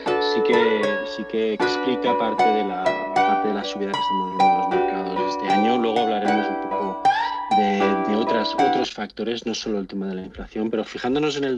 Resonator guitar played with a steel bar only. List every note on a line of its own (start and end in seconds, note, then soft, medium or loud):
0.08 0.53 A4 medium
0.53 0.85 B4 medium
0.83 1.63 C#5 medium
1.62 2.41 B4 medium
2.39 2.86 F#5 medium
2.86 3.17 E5 medium
3.16 3.96 G5 medium
3.94 4.37 B5 medium
4.40 4.69 G5 medium
5.50 5.96 G5 medium
5.96 6.28 F#5 medium
6.28 6.82 G5 medium
6.82 7.07 F#5 medium
7.05 7.52 B5 medium
7.51 7.80 G5 medium
8.59 8.84 F#5 medium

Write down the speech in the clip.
sí que, sí que explica parte de, la, parte de la subida que estamos viendo en los mercados este año. Luego hablaremos un poco de, otras, otros factores, no solo el tema de la inflación, pero fijándonos en el